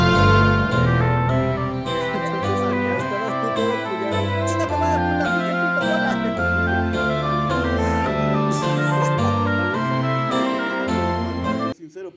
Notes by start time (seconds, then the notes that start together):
Already playing: F1 F2 A3 F4 F5
0.14 G1 G2 A3 C4 F4
0.71 E1 E2 A3 C4 F4
0.86 G4
1.00 A4
1.29 C3 G3 G4 E5 G5
1.57 D5
1.86 E3 C4 E4 C5
2.01 B4
2.15 C5
2.43 G2 B3 F4 D5
2.72 B4
2.99 C3 C4 E4 C5 G5
3.28 D5
3.56 A2 C4 E4 C5
3.71 B4
3.84 A4
4.12 G2 C4 E4 A4
4.27 B4
4.40 C5
4.69 F2 D4 F4 F5 A5
4.97 G5
5.25 F3 A3 C4 F4 F5
5.39 E5
5.53 F5
5.81 C2 A#3 C4 E4 G5
6.09 E5
6.37 F2 A3 F4 F5 A5
6.67 G5
6.93 D2 A3 C4 F4 F5 D6
7.10 E5
7.22 D5
7.50 E2 A3 C4 F4 C6
7.64 G4
7.78 A4
8.06 D2 G3 D4 E5 A5
8.35 D5
8.62 D3 F3 A3 D4 F4 C5
8.77 A#4
8.91 C5
9.18 G2 A#3 D4 F4 G4 D5 A#5
9.46 A#4
9.74 C3 A3 E4 C5 C6
10.03 E5
10.30 G3 A#3 C4 E4 G4 D5 A#5
10.45 C5
10.58 A#4
10.87 F2 A3 C4 F4 A4 C6
11.16 A#3
11.44 A2 A3 C5 C6
11.59 D5